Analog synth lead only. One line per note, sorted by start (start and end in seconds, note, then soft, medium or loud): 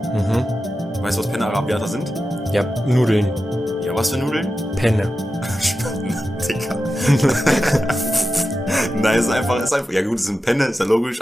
0.03 0.65 E5 loud
0.64 0.96 D5 loud
0.94 1.24 C5 medium
1.25 1.87 D5 loud
1.87 2.17 C5 loud
2.15 2.47 F5 medium
2.46 2.78 E5 loud
2.76 3.08 D5 medium
3.06 3.38 C5 medium
3.37 4.28 A4 medium
6.40 7.32 C5 medium
7.31 8.53 E5 loud
8.52 9.14 D5 loud
9.13 9.42 C5 medium
9.43 9.69 F5 loud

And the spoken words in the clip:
mhm. Weißt du, was Penna Arabiata sind? ja, Nudeln, Ja, was für Nudeln? Penne. Digga. Nein, es ist einfach, ist einfach, ja gut, es ist ein Penne, ist ja logisch,